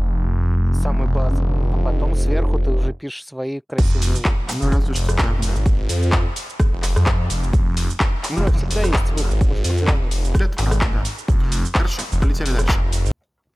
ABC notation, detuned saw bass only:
X:1
M:4/4
L:1/16
Q:"Swing 16ths" 1/4=128
K:Fm
V:1 name="Detuned saw bass" clef=bass
F,,,16- | F,,,8 z8 | F,,,3 z4 F,,,3 F,,,2 z3 A,,,- | A,,,2 F,,3 z4 F,,,2 F,,3 F,,,2 |
F,,,3 z4 F,,,3 F,,,2 z3 A,,,- | A,,,2 F,,3 F,,,3 z2 A,,,4 z2 | F,,,3 z4 F,,,3 F,,,2 F,,,3 A,,, |]